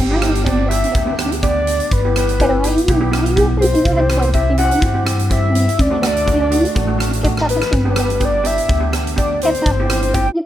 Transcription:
Already playing: G1
0.05 G4
0.10 B3 D4 G4
0.21 B3 D4 G4, cross-stick, closed hi-hat
0.27 G4
0.35 G4, closed hi-hat
0.45 B3 D4 G4 D5, kick, closed hi-hat
0.69 B3 D4 G4 E5, closed hi-hat
0.84 closed hi-hat
0.95 D2 B3 D4 G4, kick, closed hi-hat
1.06 B3 D4 G4
1.18 B3 D4 G4, cross-stick, closed hi-hat
1.32 closed hi-hat
1.43 B3 D4 G4 D5, kick, closed hi-hat
1.67 closed hi-hat
1.80 closed hi-hat
1.91 G1 B4, kick, closed hi-hat
2.05 B3 E4 G4
2.16 B3 E4 G4 B4, cross-stick, closed hi-hat
2.29 closed hi-hat
2.40 B3 E4 G4, kick, closed hi-hat
2.64 B3 E4 G4, closed hi-hat
2.78 closed hi-hat
2.88 B1 B3 E4 G4, kick, closed hi-hat
3.01 B3 E4 G4
3.11 B3 E4 G4, cross-stick, closed hi-hat
3.26 closed hi-hat
3.36 B3 E4 G4, kick, closed hi-hat
3.60 C5, closed hi-hat
3.75 closed hi-hat
3.85 C2, kick, closed hi-hat
3.97 C4 E4 G4
4.10 C4 E4 G4, cross-stick, closed hi-hat
4.22 closed hi-hat
4.34 C4 E4 G4 E5, kick, closed hi-hat
4.58 C4 E4 G4 F#5, closed hi-hat
4.71 closed hi-hat
4.81 G2 C4 E4 G4, kick, closed hi-hat
4.94 C4 E4 G4
5.05 C4 E4 G4, cross-stick, closed hi-hat
5.19 closed hi-hat
5.30 C4 E4 G4 E5, kick, closed hi-hat
5.55 closed hi-hat
5.69 closed hi-hat
5.79 D2 D5, kick, closed hi-hat
5.90 A3 D4 F#4
6.03 A3 D4 F#4 D5, cross-stick, closed hi-hat
6.17 closed hi-hat
6.26 A3 D4 F#4, kick, closed hi-hat
6.51 A3 D4 F#4, closed hi-hat
6.65 closed hi-hat
6.75 A1 A3 D4 F#4, kick, closed hi-hat
6.87 A3 D4 F#4
6.98 A3 D4 F#4, cross-stick, closed hi-hat
7.13 closed hi-hat
7.23 A3 D4 F#4, kick, closed hi-hat
7.37 cross-stick
7.49 B4, closed hi-hat
7.57 B4
7.62 B4, cross-stick, closed hi-hat
7.71 G1 B4, kick, closed hi-hat
7.80 B4
7.85 B3 D4 G4 B4
7.94 B3 D4 G4 B4, cross-stick, closed hi-hat
8.04 B4
8.10 B4, closed hi-hat
8.20 B3 D4 G4, kick, closed hi-hat
8.25 D5
8.43 B3 D4 G4 E5, closed hi-hat
8.58 closed hi-hat
8.69 D2 B3 D4 G4, kick, closed hi-hat
8.80 B3 D4 G4
8.92 B3 D4 G4, cross-stick, closed hi-hat
9.07 closed hi-hat
9.16 B3 D4 G4 D5, kick, closed hi-hat
9.41 C5, closed hi-hat
9.51 C5, closed hi-hat
9.58 C5
9.64 G1 C5, kick, closed hi-hat
9.72 C5
9.79 C4 E4 G4 C5
9.87 C4 E4 G4 C5, cross-stick, closed hi-hat
9.95 C5
10.02 C5, closed hi-hat
10.14 C4 E4 G4 G5, kick, closed hi-hat

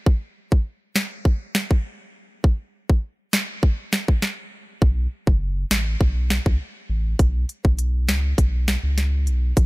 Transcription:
0.06 kick
0.52 kick
0.96 snare
1.25 kick
1.55 snare
1.71 kick
2.44 kick
2.90 kick
3.33 snare
3.63 kick
3.93 snare
4.08 kick
4.22 snare
4.82 B1, kick
5.27 F#1, kick
5.71 A1, snare
6.01 B1, kick
6.30 snare
6.46 C#2, kick
6.90 A1
7.19 B1, kick, closed hi-hat
7.49 closed hi-hat
7.65 B1, kick
7.79 closed hi-hat
8.08 C#2, snare, closed hi-hat
8.38 B1, kick, closed hi-hat
8.68 snare, closed hi-hat
8.84 C#2
8.98 snare, closed hi-hat
9.27 B1, closed hi-hat
9.57 A1, kick, closed hi-hat

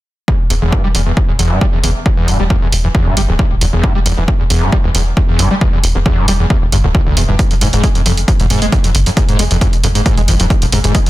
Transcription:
0.28 E2, kick
0.50 E1 E2, open hi-hat
0.62 E1 E2
0.72 G2, kick
0.84 G3
0.95 E1 E2, open hi-hat
1.06 E2
1.17 kick
1.29 E1 E2
1.39 E1 E2, open hi-hat
1.51 G2
1.61 G3, kick
1.73 E2
1.83 F#1 E2, open hi-hat
2.06 E2, kick
2.17 E2
2.28 E1 G2, open hi-hat
2.40 E1 G3
2.50 E2, kick
2.62 E2
2.72 E1, open hi-hat
2.84 E2
2.95 E2, kick
3.06 E1 G2
3.17 G1 G3, open hi-hat
3.29 D1 E2
3.39 E2, kick
3.51 D1
3.61 E1 E2, open hi-hat
3.73 E1 E2
3.84 G2, kick
3.95 G3
4.06 E1 E2, open hi-hat
4.17 E1 E2
4.28 kick
4.40 E2
4.50 E1 E2, open hi-hat
4.62 G2
4.72 G3, kick
4.84 E1 E2
4.95 E1 E2, open hi-hat
5.17 E2, kick
5.29 E2
5.39 F#1 G2, open hi-hat
5.51 G3
5.61 E2, kick
5.73 E2
5.84 E1, open hi-hat
5.95 E1 E2
6.06 E2, kick
6.17 G2
6.28 E1 G3, open hi-hat
6.40 E2
6.50 E2, kick
6.62 E1
6.72 G1 G2, open hi-hat
6.84 D1 D2
6.95 D2, kick
7.06 D1 D2
7.17 E1 E2, open hi-hat
7.29 E1 G2
7.39 kick, closed hi-hat
7.51 F2, closed hi-hat
7.61 F1 G#2, open hi-hat
7.73 F1 G#2, closed hi-hat
7.84 G#3, kick, closed hi-hat
7.95 F2, closed hi-hat
8.06 F1 F2, open hi-hat
8.17 closed hi-hat
8.28 F2, kick, closed hi-hat
8.40 F1 G#2, closed hi-hat
8.50 F1 G#2, open hi-hat
8.62 G#3, closed hi-hat
8.72 F2, kick, closed hi-hat
8.84 F2, closed hi-hat
8.95 G1, open hi-hat
9.06 F2, closed hi-hat
9.17 G#2, kick, closed hi-hat
9.29 G#2, closed hi-hat
9.39 F1 G#3, open hi-hat
9.51 F1 F2, closed hi-hat
9.61 F2, kick, closed hi-hat
9.73 closed hi-hat
9.84 F1 F2, open hi-hat
9.95 G#2, closed hi-hat
10.06 G#2, kick, closed hi-hat
10.17 F1 G#3, closed hi-hat
10.28 G#1 F2, open hi-hat
10.40 D#1 F2, closed hi-hat
10.50 kick, closed hi-hat
10.62 D#1 F2, closed hi-hat
10.72 F1 G#2, open hi-hat
10.84 F1 G#2, closed hi-hat
10.95 G#3, kick, closed hi-hat
11.06 F2, closed hi-hat

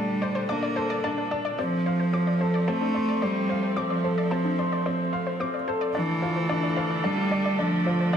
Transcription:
Already playing: A#2 D3 G3 D4 A4 D5 A5
0.22 C5 D5
0.35 C5
0.49 A#3 D4 D6
0.63 D5
0.76 A4 C5
0.90 D5
1.04 D4 A5
1.18 D4
1.31 D5 A5
1.45 D5
1.59 F3 A3 C4 D5
1.86 C5 F5
2.00 C5
2.13 C4 D6
2.27 D5
2.41 A4 C5
2.54 D5
2.68 A3 C4 A5
2.81 D4
2.94 D5 C6
3.08 D5
3.22 G3 C4 D5
3.49 C5 F5
3.63 C5
3.76 F3 C4 D6
3.90 D5
4.04 A4 C5
4.18 D5
4.31 C4 A5
4.45 D4
4.58 D5 C6
4.72 D5
4.86 C4 D5
5.13 C5 F5
5.27 C5
5.40 C4 D6
5.54 D5
5.68 A4 C5
5.81 D5
5.95 D3 E3 A3 D4 A4 D5
6.22 D2 F4 C5
6.36 C5
6.49 D4 D6
6.63 D5
6.76 D1 C5 F5
6.90 D5
7.04 G3 D4 A5
7.18 D4
7.31 D2 D5
7.45 D5
7.59 F3 D4 D5
7.86 D2 F4 C5
8.00 C5
8.12 D4 G4

